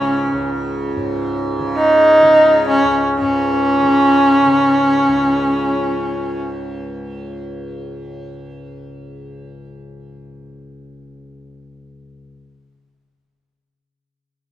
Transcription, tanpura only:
0, 0, Header, 1, 2, 480
1, 0, Start_track
1, 0, Tempo, 500000
1, 13931, End_track
2, 0, Start_track
2, 0, Title_t, "Tanpura"
2, 0, Program_c, 0, 104
2, 0, Note_on_c, 0, 37, 60
2, 0, Note_on_c, 0, 44, 55
2, 0, Note_on_c, 0, 49, 58
2, 317, Note_off_c, 0, 37, 0
2, 320, Note_on_c, 0, 37, 63
2, 919, Note_off_c, 0, 44, 0
2, 923, Note_on_c, 0, 44, 58
2, 1528, Note_off_c, 0, 49, 0
2, 1528, Note_on_c, 0, 49, 59
2, 2134, Note_off_c, 0, 49, 0
2, 2134, Note_on_c, 0, 49, 63
2, 2721, Note_off_c, 0, 37, 0
2, 2725, Note_on_c, 0, 37, 59
2, 3079, Note_off_c, 0, 44, 0
2, 3083, Note_on_c, 0, 44, 60
2, 3666, Note_off_c, 0, 49, 0
2, 3666, Note_on_c, 0, 49, 58
2, 4277, Note_off_c, 0, 49, 0
2, 4277, Note_on_c, 0, 49, 65
2, 4871, Note_off_c, 0, 37, 0
2, 4875, Note_on_c, 0, 37, 54
2, 9947, Note_off_c, 0, 44, 0
2, 11141, Note_off_c, 0, 49, 0
2, 11739, Note_off_c, 0, 37, 0
2, 13931, End_track
0, 0, End_of_file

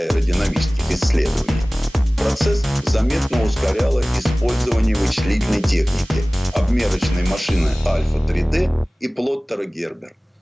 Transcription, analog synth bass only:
0, 0, Header, 1, 2, 480
1, 0, Start_track
1, 0, Key_signature, -6, "minor"
1, 0, Tempo, 461538
1, 105, Time_signature, 4, 2, 24, 8
1, 10653, End_track
2, 0, Start_track
2, 0, Title_t, "Analog synth bass"
2, 0, Program_c, 0, 38
2, 105, Note_on_c, 0, 27, 103
2, 189, Note_off_c, 0, 27, 0
2, 345, Note_on_c, 0, 27, 93
2, 513, Note_off_c, 0, 27, 0
2, 585, Note_on_c, 0, 27, 84
2, 669, Note_off_c, 0, 27, 0
2, 825, Note_on_c, 0, 27, 98
2, 993, Note_off_c, 0, 27, 0
2, 1065, Note_on_c, 0, 34, 82
2, 1234, Note_off_c, 0, 34, 0
2, 1305, Note_on_c, 0, 27, 92
2, 1473, Note_off_c, 0, 27, 0
2, 1545, Note_on_c, 0, 27, 92
2, 1713, Note_off_c, 0, 27, 0
2, 1785, Note_on_c, 0, 27, 83
2, 1953, Note_off_c, 0, 27, 0
2, 2025, Note_on_c, 0, 37, 104
2, 2109, Note_off_c, 0, 37, 0
2, 2264, Note_on_c, 0, 37, 93
2, 2433, Note_off_c, 0, 37, 0
2, 2505, Note_on_c, 0, 37, 83
2, 2589, Note_off_c, 0, 37, 0
2, 2745, Note_on_c, 0, 37, 103
2, 2913, Note_off_c, 0, 37, 0
2, 2985, Note_on_c, 0, 32, 81
2, 3153, Note_off_c, 0, 32, 0
2, 3226, Note_on_c, 0, 37, 93
2, 3394, Note_off_c, 0, 37, 0
2, 3465, Note_on_c, 0, 37, 97
2, 3634, Note_off_c, 0, 37, 0
2, 3705, Note_on_c, 0, 37, 88
2, 3873, Note_off_c, 0, 37, 0
2, 3946, Note_on_c, 0, 35, 104
2, 4030, Note_off_c, 0, 35, 0
2, 4186, Note_on_c, 0, 35, 92
2, 4354, Note_off_c, 0, 35, 0
2, 4426, Note_on_c, 0, 35, 81
2, 4510, Note_off_c, 0, 35, 0
2, 4666, Note_on_c, 0, 35, 100
2, 4834, Note_off_c, 0, 35, 0
2, 4905, Note_on_c, 0, 30, 84
2, 5074, Note_off_c, 0, 30, 0
2, 5146, Note_on_c, 0, 35, 94
2, 5314, Note_off_c, 0, 35, 0
2, 5386, Note_on_c, 0, 35, 95
2, 5554, Note_off_c, 0, 35, 0
2, 5626, Note_on_c, 0, 35, 85
2, 5794, Note_off_c, 0, 35, 0
2, 5865, Note_on_c, 0, 30, 103
2, 5950, Note_off_c, 0, 30, 0
2, 6106, Note_on_c, 0, 30, 94
2, 6274, Note_off_c, 0, 30, 0
2, 6346, Note_on_c, 0, 30, 79
2, 6430, Note_off_c, 0, 30, 0
2, 6586, Note_on_c, 0, 30, 101
2, 6754, Note_off_c, 0, 30, 0
2, 6826, Note_on_c, 0, 30, 96
2, 6994, Note_off_c, 0, 30, 0
2, 7066, Note_on_c, 0, 30, 87
2, 7234, Note_off_c, 0, 30, 0
2, 7305, Note_on_c, 0, 30, 94
2, 7474, Note_off_c, 0, 30, 0
2, 7546, Note_on_c, 0, 30, 94
2, 7630, Note_off_c, 0, 30, 0
2, 7786, Note_on_c, 0, 27, 99
2, 9184, Note_off_c, 0, 27, 0
2, 10653, End_track
0, 0, End_of_file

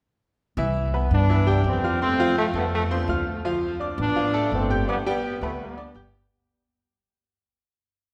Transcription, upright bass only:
0, 0, Header, 1, 2, 480
1, 0, Start_track
1, 0, Key_signature, 0, "major"
1, 0, Tempo, 358423
1, 766, Time_signature, 4, 2, 24, 8
1, 10890, End_track
2, 0, Start_track
2, 0, Title_t, "Upright bass"
2, 0, Program_c, 0, 32
2, 763, Note_on_c, 0, 36, 115
2, 1434, Note_off_c, 0, 36, 0
2, 1482, Note_on_c, 0, 43, 98
2, 2153, Note_off_c, 0, 43, 0
2, 2195, Note_on_c, 0, 41, 93
2, 2625, Note_off_c, 0, 41, 0
2, 3396, Note_on_c, 0, 41, 96
2, 4071, Note_off_c, 0, 41, 0
2, 4120, Note_on_c, 0, 38, 93
2, 4548, Note_off_c, 0, 38, 0
2, 5327, Note_on_c, 0, 33, 106
2, 5998, Note_off_c, 0, 33, 0
2, 6045, Note_on_c, 0, 31, 90
2, 6471, Note_off_c, 0, 31, 0
2, 7248, Note_on_c, 0, 38, 92
2, 7917, Note_off_c, 0, 38, 0
2, 7962, Note_on_c, 0, 31, 97
2, 8388, Note_off_c, 0, 31, 0
2, 10890, End_track
0, 0, End_of_file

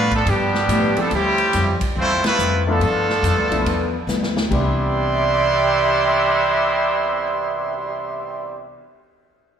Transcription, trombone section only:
0, 0, Header, 1, 2, 480
1, 0, Start_track
1, 0, Key_signature, 0, "major"
1, 0, Tempo, 424929
1, 1262, Time_signature, 4, 2, 24, 8
1, 10839, End_track
2, 0, Start_track
2, 0, Title_t, "Trombone section"
2, 0, Program_c, 0, 61
2, 136, Note_on_c, 0, 57, 80
2, 139, Note_on_c, 0, 53, 79
2, 140, Note_on_c, 0, 50, 84
2, 279, Note_off_c, 0, 50, 0
2, 291, Note_off_c, 0, 57, 0
2, 292, Note_on_c, 0, 55, 88
2, 293, Note_off_c, 0, 53, 0
2, 293, Note_on_c, 0, 50, 84
2, 296, Note_on_c, 0, 47, 86
2, 1076, Note_off_c, 0, 50, 0
2, 1088, Note_off_c, 0, 55, 0
2, 1089, Note_on_c, 0, 50, 81
2, 1089, Note_on_c, 0, 57, 85
2, 1091, Note_off_c, 0, 47, 0
2, 1098, Note_on_c, 0, 53, 84
2, 1260, Note_off_c, 0, 50, 0
2, 1260, Note_off_c, 0, 57, 0
2, 1264, Note_off_c, 0, 53, 0
2, 1277, Note_on_c, 0, 48, 92
2, 1278, Note_on_c, 0, 55, 88
2, 1282, Note_on_c, 0, 45, 93
2, 2016, Note_off_c, 0, 48, 0
2, 2016, Note_off_c, 0, 55, 0
2, 2018, Note_off_c, 0, 45, 0
2, 2220, Note_on_c, 0, 60, 97
2, 2221, Note_on_c, 0, 57, 97
2, 2227, Note_on_c, 0, 53, 88
2, 2504, Note_off_c, 0, 53, 0
2, 2511, Note_off_c, 0, 60, 0
2, 2512, Note_off_c, 0, 57, 0
2, 2516, Note_on_c, 0, 48, 92
2, 2517, Note_on_c, 0, 53, 88
2, 2524, Note_on_c, 0, 59, 89
2, 2971, Note_off_c, 0, 48, 0
2, 2972, Note_off_c, 0, 53, 0
2, 2975, Note_off_c, 0, 59, 0
2, 3010, Note_on_c, 0, 57, 93
2, 3015, Note_on_c, 0, 65, 93
2, 3023, Note_on_c, 0, 50, 86
2, 4621, Note_off_c, 0, 57, 0
2, 4623, Note_off_c, 0, 65, 0
2, 4627, Note_off_c, 0, 50, 0
2, 5095, Note_on_c, 0, 64, 109
2, 5096, Note_on_c, 0, 59, 98
2, 5100, Note_on_c, 0, 55, 104
2, 5108, Note_on_c, 0, 48, 117
2, 9795, Note_off_c, 0, 64, 0
2, 9796, Note_off_c, 0, 59, 0
2, 9798, Note_off_c, 0, 55, 0
2, 9802, Note_off_c, 0, 48, 0
2, 10839, End_track
0, 0, End_of_file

